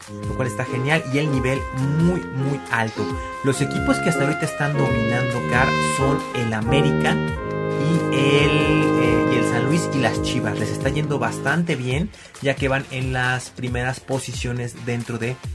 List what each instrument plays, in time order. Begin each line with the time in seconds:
0.08 tuba G#2, trumpet C5
0.67 trombone D#3, french horn C4, flugelhorn G#4
0.94 trumpet D#5
1.24 trombone D#3, french horn C4, flugelhorn G#4, trumpet C5
1.82 tuba F2, trumpet A#4
2.39 trombone F3, french horn C4, trumpet G#4, flugelhorn G#4
2.96 trombone F3, french horn C4, flugelhorn G#4, trumpet C5
3.55 tuba C#2, trumpet F5
4.13 trombone F3, french horn C#4, flugelhorn G#4
4.44 trumpet D#5
4.74 tuba C#2, trombone F3, french horn A#3, flugelhorn A#4, trumpet C#5
5.35 tuba D#2, trumpet C5
6.00 trombone D#3, french horn C4, flugelhorn G#4
6.34 trumpet G#4
6.66 tuba D#2, trombone D#3, french horn C#4, flugelhorn G4, trumpet A#4
7.37 tuba G#1, trombone D#3, french horn D#4, flugelhorn G#4, trumpet C5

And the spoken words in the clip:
Lo cual está genial y el nivel muy muy alto. Los equipos que hasta ahorita están dominando CAR son el América y el, eh, y el San Luis y las Chivas. Les está yendo bastante bien ya que van en las primeras posiciones dentro de